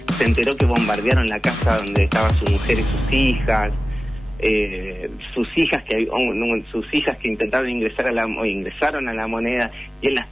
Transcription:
0.09 snare, closed hi-hat
0.26 kick, closed hi-hat
0.35 closed hi-hat
0.43 closed hi-hat
0.52 closed hi-hat
0.60 kick, closed hi-hat
0.77 snare, closed hi-hat
0.85 closed hi-hat
0.94 closed hi-hat
1.11 kick, closed hi-hat
1.28 closed hi-hat
1.45 snare, closed hi-hat
1.62 kick, closed hi-hat
1.70 snare, closed hi-hat
1.79 closed hi-hat
1.87 closed hi-hat
1.96 kick, closed hi-hat
2.13 snare, closed hi-hat
2.21 kick, closed hi-hat
2.30 kick, closed hi-hat
2.38 closed hi-hat
2.46 kick, crash, impact

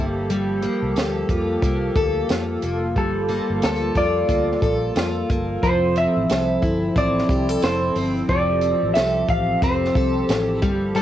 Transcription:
Already playing: G1 F3 G3 A#3 G4 A4
0.30 G3, closed hi-hat
0.62 A#3, closed hi-hat
0.82 C2
0.96 D2 A4, snare, closed hi-hat, tambourine
1.29 F2 F4, kick, closed hi-hat
1.62 C2 A#3, kick, closed hi-hat
1.96 D2 A4, kick, closed hi-hat
2.29 F2 F4, snare, closed hi-hat, tambourine
2.62 F1 A#3 F4, closed hi-hat
2.96 G1 G3 A4, kick, closed hi-hat
3.29 A#3, closed hi-hat
3.50 G1
3.62 D2 A4, snare, closed hi-hat, tambourine
3.95 F2 F4 D5, kick, closed hi-hat
4.29 D2 A#3, kick, closed hi-hat
4.51 snare
4.62 A#1 A4, kick, closed hi-hat
4.96 F2 F4, snare, closed hi-hat, tambourine
5.30 G1 A#3, kick, closed hi-hat
5.63 F1 F3 C4 E4 C5, kick, closed hi-hat
5.96 C4 E5, closed hi-hat
6.17 A1
6.29 C2 A4, snare, closed hi-hat, tambourine
6.62 G1 E4, kick, closed hi-hat
6.96 A1 C4 D5, kick, closed hi-hat
7.18 snare
7.29 C2 G4, kick, closed hi-hat
7.49 A4
7.62 F1 E4 C5, snare, closed hi-hat, tambourine
7.95 G1 C4, open hi-hat
8.27 F1 F3 G4 D5, kick, closed hi-hat
8.61 C4, closed hi-hat
8.83 A1
8.94 C2 A4 E5, snare, closed hi-hat, tambourine
9.28 A1 F5, kick, closed hi-hat
9.62 F1 C4 C5, kick, closed hi-hat
9.85 snare
9.95 C2 A4, kick, closed hi-hat
10.29 A1 E4, snare, closed hi-hat, tambourine
10.61 G1 F3 G3 A#3 A4, kick, closed hi-hat
10.95 G3 A4, closed hi-hat

